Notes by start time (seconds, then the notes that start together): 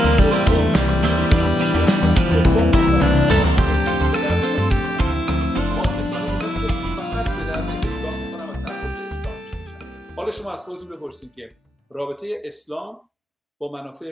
Already playing: E3 G3 A#3 C4 E4
0.03 D2 A#3 E4 G4 C5
0.17 G3, muted clean electric guitar stroke, kick, closed hi-hat
0.31 A#3 E4 G4 C5
0.46 E2 E3 G3 A3 A#3 C4 E4 G4 C5, kick, closed hi-hat
0.60 muted clean electric guitar stroke
0.74 C2 G3, muted clean electric guitar stroke, snare, clap, closed hi-hat, tambourine
0.88 muted clean electric guitar stroke
1.03 D#2 A#3 E4 G4 C5, open hi-hat
1.17 A#3 E4 G4 C5
1.31 E2 E3 G3 B3 D4 E4 G4 B4, kick, closed hi-hat
1.60 B3 D4 G4 B4, closed hi-hat
1.74 E2 B3 D4 G4 B4
1.88 G3, muted clean electric guitar stroke, snare, clap, closed hi-hat, tambourine
2.02 E2, muted clean electric guitar stroke
2.16 F3 B3 D4 G4 B4, kick, closed hi-hat
2.30 E2 B3 D4 G4 B4
2.44 C2 E3 G3 A#3 C4 E4, muted clean electric guitar stroke, kick, closed hi-hat
2.59 E2, muted clean electric guitar stroke
2.73 E3 G3 A#3 C4 E4 A#4, kick, closed hi-hat
2.87 C2, muted clean electric guitar stroke
3.01 C2 D4, muted clean electric guitar stroke, clap, high tom
3.15 muted clean electric guitar stroke
3.29 C#2 G3 C4 E4 A4 A#4, mid tom
3.43 G3 C4 E4 A#4, floor tom
3.57 D2 F3 A3 C4 D4 F4 G4 A4 C5, kick, closed hi-hat
3.85 C4 F4 A4 C5, closed hi-hat
4.00 D2 C4 F4 A4 C5
4.14 A4, muted clean electric guitar stroke, cross-stick, closed hi-hat
4.28 F2, muted clean electric guitar stroke
4.42 C4 F4 A4 C5, closed hi-hat
4.56 G2 C4 F4 A4 C5
4.71 G4, kick, closed hi-hat
4.84 muted clean electric guitar stroke
4.99 D2 C4 E4 F4 A4 C5, kick, closed hi-hat
5.13 muted clean electric guitar stroke
5.27 D2 F3 A3 C4 E4, muted clean electric guitar stroke, cross-stick, closed hi-hat
5.41 muted clean electric guitar stroke
5.55 F#1 C4 D4 F4 A4 C5, open hi-hat
5.69 C4 F4 A4 C5
5.84 G1 F3 G3 B3 D4 F4 B4, kick, closed hi-hat
6.12 G3 D4 F4 B4, closed hi-hat
6.26 G1 G3 D4 F4 B4
6.40 E4, muted clean electric guitar stroke, cross-stick, closed hi-hat
6.55 G1, muted clean electric guitar stroke
6.68 G3 D4 F4 B4, kick, closed hi-hat
6.82 F1 G3 D4 F4 B4
6.97 F4, muted clean electric guitar stroke, closed hi-hat
7.11 A1, muted clean electric guitar stroke
7.25 G3 D4 F4 G4 B4, kick, closed hi-hat
7.40 G1, muted clean electric guitar stroke
7.53 G1 F3 G3 B3 D4 F4, muted clean electric guitar stroke, cross-stick, closed hi-hat
7.68 G3 D4 F4 B4
7.82 C2 G3 A#3 C4 E4 G4 A4 C5, kick, closed hi-hat
7.96 muted clean electric guitar stroke
8.11 closed hi-hat
8.39 closed hi-hat
8.54 C2
8.67 G4, cross-stick, closed hi-hat
8.82 C2
8.96 closed hi-hat
9.11 D2
9.24 A4, kick, closed hi-hat
9.52 E2, kick, closed hi-hat
9.67 G4
9.80 C2 G3 A#3 C4 E4 G4, cross-stick, closed hi-hat
10.09 D#2, closed hi-hat
10.37 E2 F#3 B3 D4 E4, kick, closed hi-hat
10.43 G3
10.65 closed hi-hat
10.80 E2
10.93 cross-stick, closed hi-hat
11.08 E2
11.22 kick, closed hi-hat
11.37 E2
11.50 kick, high tom
11.65 D2, high tom
11.79 mid tom
11.93 G2, mid tom
12.06 E2 G3 B3 D4 E4, mid tom
12.21 mid tom
12.35 D#2, floor tom
12.49 floor tom